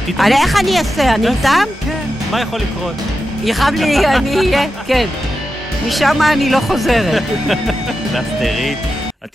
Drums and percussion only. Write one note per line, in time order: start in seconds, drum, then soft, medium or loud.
0.06 crash medium
0.25 crash medium
0.45 kick loud
0.45 crash medium
0.64 snare loud
0.64 crash medium
0.84 kick loud
0.84 crash medium
1.04 kick loud
1.04 crash medium
1.23 crash medium
1.33 kick loud
1.43 snare loud
1.43 crash medium
1.62 crash medium
1.82 kick medium
1.82 crash medium
2.01 crash medium
2.20 snare loud
2.20 crash medium
2.40 crash medium
2.60 kick loud
2.60 crash medium
2.79 crash medium
2.98 snare loud
2.98 crash medium
3.08 kick loud
3.18 crash medium
3.38 crash medium
3.57 kick loud
3.57 crash medium
3.76 snare loud
3.76 crash medium
3.96 kick loud
3.96 crash medium
4.15 kick medium
4.15 crash medium
4.35 crash medium
4.45 kick loud
4.55 snare loud
4.55 crash medium
4.74 crash medium
4.93 kick loud
4.93 crash medium
5.14 crash medium
5.23 kick loud
5.72 kick loud
5.72 crash loud
5.72 crash medium
5.91 crash medium
6.11 crash medium
6.30 crash medium
6.50 snare loud
6.50 crash medium
6.69 crash medium
6.88 kick medium
6.88 crash medium
7.07 crash medium
7.27 crash medium
7.47 crash medium
7.66 kick medium
7.66 crash medium
7.86 crash medium
8.05 snare loud
8.05 crash medium
8.25 crash medium
8.44 kick medium
8.44 crash medium
8.63 crash medium
8.83 kick loud
8.83 crash medium
9.02 crash medium